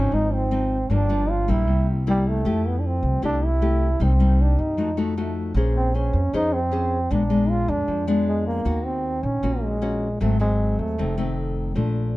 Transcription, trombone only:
Already playing: C#4
0.14 D#4
0.34 C4
0.92 D4
1.30 F4
1.51 E4
2.09 G3
2.29 A3
2.68 B3
2.80 D4
2.86 C4
3.25 D4
3.45 E4
4.03 C4
4.42 D4
4.61 D#4
5.21 A3
5.77 C4
5.96 C#4
6.35 D#4
6.53 C4
7.12 D4
7.50 F4
7.69 D4
8.27 G#3
8.47 A#3
8.85 C4
9.24 C#4
9.63 G#3
10.22 A3
10.41 G#3
10.79 A3

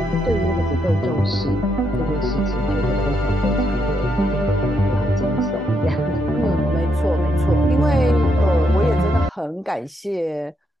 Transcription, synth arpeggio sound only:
0.13 E3
0.28 E2
0.43 E2
0.58 E2
0.73 E2
0.88 G2
1.03 B2
1.18 G2
1.33 G2
1.48 G2
1.63 G3
1.78 B3
1.93 B2
2.08 D3
2.23 B2
2.38 G3
2.53 D3
2.68 G2
2.83 B2
2.98 G2
3.13 G2
3.28 G2
3.43 G3
3.58 B3
3.73 B2
3.88 D3
4.03 B2
4.18 G3
4.33 D3
4.48 G2
4.63 B2
4.78 G2
4.93 G2
5.08 G2
5.23 G3
5.38 B3
5.53 B2
5.68 A2
5.83 F2
5.98 D3
6.13 A2
6.28 D2
6.43 F2
6.58 D2
6.73 D2
6.88 D2
7.03 D3
7.18 F3
7.33 F2
7.48 A2
7.63 F2
7.78 D3
7.94 A2
8.08 D2
8.23 F2
8.38 D2
8.53 D2
8.68 D2
8.83 D3
8.98 F3
9.13 F2

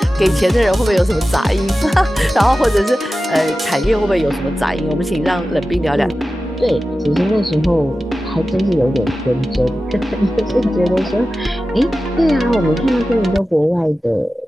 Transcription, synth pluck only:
0.02 F4
0.15 G#4
0.26 A#4
0.39 C#5
0.50 F5
0.63 F4
0.74 G#4
0.86 A#4
0.97 C#5
1.10 F5
1.21 F4
1.34 G#4
1.45 A#4
1.58 C#5
1.69 F5
1.82 F4
1.93 F#4
2.05 G#4
2.16 B4
2.29 D#5
2.40 D#4
2.53 F#4
2.64 G#4
2.77 B4
2.88 D#5
3.01 D#4
3.12 G#4
3.24 D#4
3.36 B4
3.48 B4
3.60 G#4
3.72 B4
11.45 F4
11.58 F#4
11.69 A#4
11.82 C#5
11.93 F5
12.05 F4
12.17 F#4
12.29 A#4
12.41 C#5
12.53 F5
12.64 F4
12.77 F#4
12.88 A#4
13.01 C#5
13.12 F5
13.24 F4

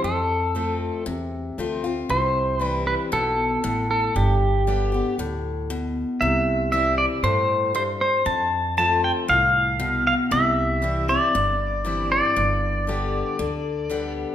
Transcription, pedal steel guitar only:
0.04 A4
2.10 C5
2.60 B4
2.87 B4
3.13 A4
3.91 A4
4.16 G4
6.21 E5
6.72 E5
6.98 D5
7.24 C5
7.76 C5
8.01 C5
8.26 A5
8.78 A5
9.04 G5
9.29 F5
10.07 F5
10.32 E5
11.09 D5
12.12 D5

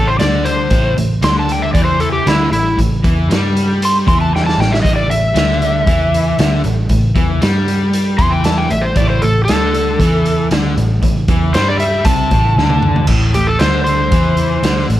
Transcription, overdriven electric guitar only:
Already playing: A2
0.19 D3
0.71 A2
0.97 A2
1.22 D3
1.74 E3
2.26 D3
2.51 A2
2.78 A2
3.04 E3
3.30 G3
4.06 E3
4.58 A2
4.84 A2
5.10 A2
5.34 D3
5.87 E3
6.39 D3
6.65 A2
6.91 A2
7.16 E3
7.42 G3
8.18 E3
8.71 A2
8.97 A2
9.24 A2
9.50 D3
10.01 E3
10.52 D3
10.77 A2
11.04 A2
11.30 E3
11.55 G3
12.06 C3
12.33 A2
12.58 D3
13.08 A2
13.36 A2
13.61 D3
14.13 E3
14.64 D3
14.90 A2

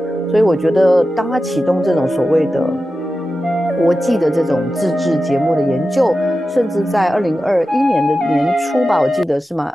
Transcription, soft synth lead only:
Already playing: A#4
0.51 G#4
1.04 A#4
1.30 C#5
1.83 D#5
3.43 F5
3.69 C#5
3.96 C5
4.22 A#4
4.49 C5
4.75 D#5
5.29 F5
5.55 D#5
7.67 G#5
8.20 F5
8.47 F5
8.73 D#5

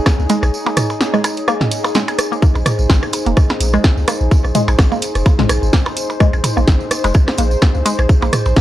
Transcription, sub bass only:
0.19 C#2
0.43 A#1
2.55 A#1
2.79 A#1
2.90 A#1
3.26 F1
3.60 A#1
3.97 C#2
4.21 A#1
4.44 A#1
4.68 A#1
4.79 A#1
5.15 F1
5.39 A#1
5.49 A#1
5.63 G#1
6.33 A#1
6.57 A#1
6.68 A#1
7.04 F1
7.38 A#1
7.75 C#2
7.99 A#1
8.22 A#1
8.46 A#1
8.57 A#1

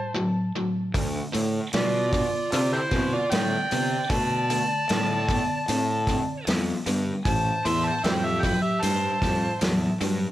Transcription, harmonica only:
Already playing: A5
1.75 D5
2.14 D5
2.52 F4 A4 D5
2.73 G4 A4 C5
3.14 D5
3.31 G5
4.11 A5
7.26 A5
7.66 C6
7.85 A5
8.05 D5 E5 G5
8.25 E5
8.41 G5
8.62 E5
8.81 A5

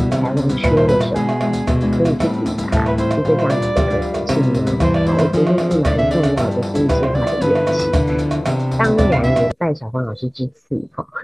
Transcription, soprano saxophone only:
0.64 B4
0.77 C5
0.88 B4
1.15 G#4
2.75 A4
2.87 B4
2.99 C5
3.50 D5
4.83 C5
4.95 D5
5.08 C5
5.86 D5
5.98 E5
6.10 D5
6.89 B4
7.03 C5
7.15 D5
7.41 B4
8.98 D5
9.12 F5
9.23 E5

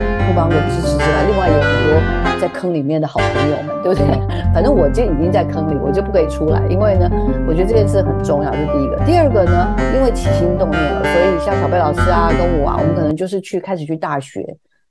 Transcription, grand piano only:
Already playing: G#3 G#4 C5
0.20 F3 F4 G4
0.36 D3 D4 D5
0.51 F3 F4 G4
0.67 F3 F4 G4
0.83 D3 D4 D5
1.14 G3 G4 C5
1.45 D3 D4 D5
1.77 F3 F4 G4
2.08 F3 F4 F5
2.25 C4 F4 G#4
3.18 D4 F4 G4
3.35 D4 F4 G4
3.67 D4 D5 D6
3.97 G3 G4 G5
4.29 F3 F4 F5
4.60 G#3 G#4 G#5
4.76 C3 C4 C5
5.08 F3 F4 F5
5.23 D3 D4 D5
5.55 G3 G4 G5
5.86 G3 G4 G5
6.17 D4 D5 D6
6.49 G3 G4 G5
6.80 F3 F4 F5
7.11 G#3 G#4 G#5
7.27 C3 C4 C5
7.58 F3 F4 F5
7.73 D3 D4 D5
8.06 G3 G4 G5
8.36 G3 G4 G5
8.67 D4 D5 D6
8.99 G3 G4 G5
9.30 F3 F4 F5
9.62 G#3 G#4 G#5
9.78 C3 C4 C5
10.10 F3 F4 F5
10.26 D3 D4 D5
10.57 G3 G4 G5
10.89 G3 G4 G5
11.20 D4 D5 D6
11.52 G3 G4 G5
11.83 F3 F4 F5
12.15 G#3 G#4 G#5
12.31 C3 C4 C5
12.62 F3 F4 F5
12.77 D3 D4 D5

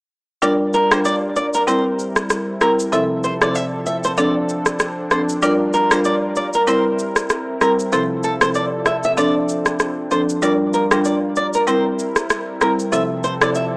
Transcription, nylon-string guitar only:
0.43 D5
0.74 A#4
0.92 C5
1.05 D5
1.36 D5
1.55 A#4
1.68 C5
2.62 A#4
2.93 E5
3.24 C5
3.42 D5
3.55 E5
3.86 E5
4.05 C5
4.17 D5
5.11 C5
5.43 D5
5.74 A#4
5.92 C5
6.05 D5
6.37 D5
6.55 A#4
6.68 C5
7.62 A#4
7.93 C5
8.24 A4
8.42 C5
8.55 D5
8.87 E5
9.05 E5
9.18 D5
10.11 C5
10.43 D5
10.74 A#4
10.92 C5
11.05 D5
11.37 D5
11.55 A#4
11.68 C5
12.62 A#4
12.93 E5
13.24 C5
13.42 D5
13.56 E5

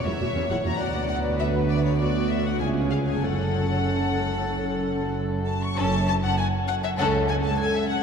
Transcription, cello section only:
0.06 E2
0.21 E2
0.35 E2
0.50 E2
0.65 E2
0.80 D2
2.61 C#2
3.24 F#2
5.77 F#2
6.99 C#2

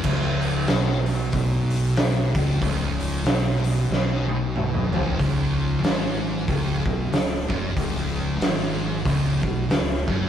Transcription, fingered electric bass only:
0.04 C#1
0.68 B1
1.33 B1
2.35 C#1
2.61 C#1
3.24 B1
3.89 B1
4.92 C#1
5.19 C#1
5.82 G#1
6.48 C#1
6.85 B1
7.10 C#1
7.50 F#1
7.76 C#1
8.40 G#1
9.05 C#1
9.43 B1
9.68 C#1
10.08 F#1

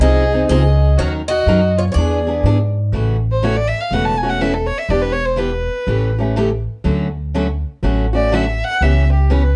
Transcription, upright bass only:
0.00 C2
0.49 C#2
0.98 D#2
1.46 F#2
1.95 E2
2.43 G#2
2.92 A1
3.91 E1
4.89 E1
5.87 A1
6.84 D2
7.83 A1
8.81 C#2

